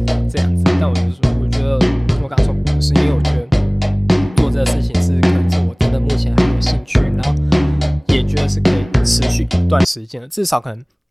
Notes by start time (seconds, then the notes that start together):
Already playing: A#1
0.08 closed hi-hat
0.37 F2, closed hi-hat
0.66 snare, closed hi-hat
0.95 closed hi-hat
1.23 A#1, kick, closed hi-hat
1.53 closed hi-hat
1.81 snare, closed hi-hat
2.09 kick, closed hi-hat
2.38 G1, kick, closed hi-hat
2.65 D2, closed hi-hat
2.96 snare, closed hi-hat
3.25 closed hi-hat
3.52 G1, kick, closed hi-hat
3.82 closed hi-hat
4.10 snare, closed hi-hat
4.38 A#1, kick, closed hi-hat
4.66 closed hi-hat
4.94 F2, closed hi-hat
5.23 snare, closed hi-hat
5.52 closed hi-hat
5.81 A#1, kick, closed hi-hat
6.10 closed hi-hat
6.38 snare, closed hi-hat
6.66 closed hi-hat
6.95 G1, kick, closed hi-hat
7.23 D2, closed hi-hat
7.52 snare, closed hi-hat
7.81 closed hi-hat
8.09 G1, kick, closed hi-hat
8.37 closed hi-hat
8.66 snare, closed hi-hat
8.94 A#1, kick, closed hi-hat
9.22 closed hi-hat
9.51 F2, closed hi-hat
9.80 snare, closed hi-hat